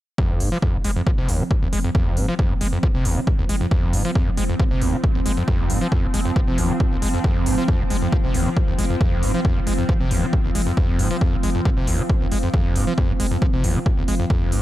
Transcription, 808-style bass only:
0.30 0.40 F1 medium
0.40 0.52 F1 loud
0.74 0.84 F1 medium
0.85 0.96 F1 loud
1.07 1.18 F1 medium
1.18 1.28 F1 medium
1.29 1.40 F1 loud
1.62 1.72 F1 medium
1.73 1.84 F1 loud
2.06 2.16 F1 medium
2.17 2.28 F1 loud
2.51 2.60 F1 medium
2.61 2.72 F1 loud
2.83 2.94 F1 medium
2.95 3.04 F1 medium
3.05 3.16 F1 loud
3.39 3.49 F1 medium
3.49 3.61 F1 loud
3.83 3.93 F1 medium
3.93 4.05 F1 loud
4.27 4.37 F1 medium
4.37 4.49 F1 loud
4.59 4.71 F1 medium
4.71 4.81 F1 medium
4.82 4.93 F1 loud
5.15 5.25 F1 medium
5.26 5.37 F1 loud
5.59 5.69 F1 medium
5.70 5.81 F1 loud
6.03 6.13 F1 medium
6.14 6.25 F1 loud
6.36 6.47 F1 medium
6.48 6.57 F1 medium
6.58 6.69 F1 loud
6.92 7.02 F1 medium
7.02 7.14 F1 medium
7.36 7.46 F1 medium
7.46 7.58 F1 loud
7.80 7.90 F1 medium
7.90 8.02 F1 loud
8.12 8.23 F1 medium
8.24 8.34 F1 medium
8.35 8.46 F1 loud
8.68 8.78 F1 medium
8.79 8.90 F1 medium
9.12 9.22 F1 medium
9.23 9.34 F1 loud
9.56 9.66 F1 medium
9.67 9.78 F1 loud
9.89 10.00 F1 medium
10.01 10.10 F1 medium
10.11 10.22 F1 loud
10.45 10.54 F1 medium
10.55 10.66 F1 medium
10.89 10.99 F1 medium
10.99 11.11 F1 loud
11.33 11.43 F1 medium
11.43 11.55 F1 loud
11.65 11.76 F1 medium
11.77 11.87 F1 medium
11.87 11.99 F1 loud
12.21 12.31 F1 medium
12.32 12.43 F1 loud
12.65 12.75 F1 medium
12.76 12.87 F1 loud
13.09 13.19 F1 medium
13.20 13.31 F1 loud
13.42 13.53 F1 medium
13.53 13.63 F1 medium
13.64 13.75 F1 loud
13.98 14.07 F1 medium
14.08 14.19 F1 loud
14.42 14.52 F1 medium
14.52 14.62 F1 loud

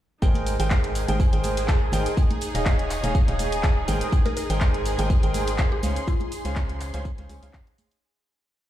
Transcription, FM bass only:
0.22 0.57 G#1 loud
0.60 1.06 G#1 loud
1.09 1.30 G#1 loud
1.33 1.91 G#1 loud
1.93 2.08 G#1 loud
2.55 3.01 D#1 medium
3.04 3.25 D#1 loud
3.28 3.86 D#1 loud
3.88 4.03 G#1 loud
4.50 4.96 G#1 loud
4.99 5.21 G#1 loud
5.23 5.81 G#1 loud
5.83 5.98 C#2 loud
6.45 6.91 C#2 loud
6.94 7.16 C#2 loud
7.18 7.27 C#2 loud
7.29 7.40 C#2 loud
7.43 7.50 C#2 loud

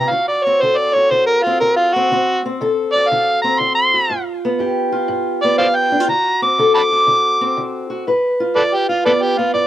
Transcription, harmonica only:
0.00 0.12 A#5 medium
0.11 0.27 F5 medium
0.28 0.46 D5 medium
0.44 0.63 C#5 medium
0.62 0.79 C5 medium
0.77 0.95 D5 medium
0.94 1.12 C#5 loud
1.11 1.26 C5 medium
1.26 1.44 A#4 loud
1.43 1.59 F4 medium
1.60 1.76 A#4 medium
1.76 1.95 F4 loud
1.93 2.42 F#4 medium
2.92 3.10 D5 loud
3.08 3.41 F5 loud
3.42 3.60 A#5 medium
3.59 3.74 C6 medium
3.75 4.23 C6 loud
5.42 5.58 D5 loud
5.58 5.67 C5 medium
5.58 5.67 D5 medium
5.58 5.77 F5 loud
5.75 6.07 G5 loud
6.09 6.40 A#5 loud
6.42 6.73 D6 medium
6.75 6.81 A5 medium
6.75 6.82 B5 medium
6.75 7.70 D6 loud
8.56 8.63 A4 medium
8.56 8.63 B4 medium
8.56 8.76 D5 loud
8.75 8.88 G4 medium
8.89 9.05 F4 medium
9.05 9.12 A4 medium
9.05 9.12 B4 medium
9.05 9.24 D5 medium
9.22 9.39 G4 medium
9.38 9.53 F4 medium
9.54 9.67 D5 medium

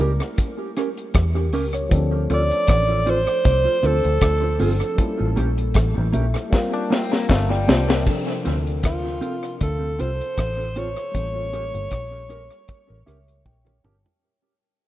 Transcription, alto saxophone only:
0.00 0.34 A#4 medium
2.34 3.11 D5 loud
3.10 3.88 C5 loud
3.86 4.61 A4 loud
4.61 5.34 A4 medium
8.86 9.57 F4 medium
9.62 10.02 A4 medium
10.00 10.80 C5 loud
10.78 13.46 C#5 loud

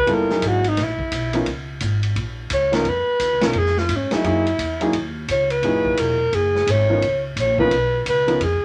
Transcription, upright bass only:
0.07 0.41 F#1 medium
0.42 0.76 G#1 medium
0.77 0.97 A#1 medium
0.98 muted upright bass stroke soft
1.12 1.45 B1 medium
1.46 1.80 C#2 medium
1.81 2.15 G#1 medium
2.16 2.49 A#1 medium
2.50 2.84 C#2 medium
2.85 3.06 F2 medium
3.08 muted upright bass stroke soft
3.20 3.33 D#2 medium
3.33 3.43 C#2 medium
3.43 3.54 B1 medium
3.54 3.88 F2 medium
3.89 4.10 G#2 medium
4.11 muted upright bass stroke soft
4.24 4.58 F#2 medium
4.59 4.92 E2 medium
4.93 5.27 D#2 medium
5.28 5.62 C#2 medium
5.63 5.97 F#1 medium
5.97 6.31 E1 medium
6.33 6.66 F#1 medium
6.67 7.01 G#1 loud
7.02 7.36 C#2 medium
7.36 7.70 A#1 medium
7.71 8.05 B1 medium
8.06 8.40 C#2 medium
8.40 8.54 F2 medium
8.53 8.64 C#2 medium

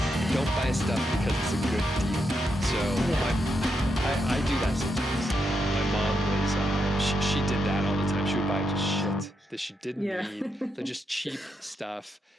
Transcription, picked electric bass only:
0.14 0.25 D#2 loud
0.31 0.41 D#2 medium
0.47 0.57 D#2 loud
0.63 0.73 C3 loud
0.81 0.91 D#2 medium
0.97 1.07 D#2 medium
1.13 1.24 A#1 medium
1.30 1.40 D#2 loud
1.46 1.57 D#2 medium
1.63 1.85 D#2 loud
1.96 2.18 D#2 medium
2.31 2.52 D#2 medium
2.63 2.74 F1 loud
2.80 2.90 F1 loud
2.96 3.07 F1 loud
3.13 3.24 F1 medium
3.30 3.41 D#2 loud
3.47 3.58 F1 medium
3.63 3.74 F1 medium
3.80 3.90 C2 medium
3.96 4.07 F1 loud
4.13 4.24 F1 medium
4.29 4.51 F1 medium
4.63 4.85 F1 medium
4.97 5.18 C2 medium
5.30 9.14 G1 loud

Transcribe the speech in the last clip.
and don't buy stuff because it's a good deal so Yeah. my I, I do that sometimes my mom was uh she, she did that all the time she would buy just shit that she didn't Yeah. need like just cheap stuff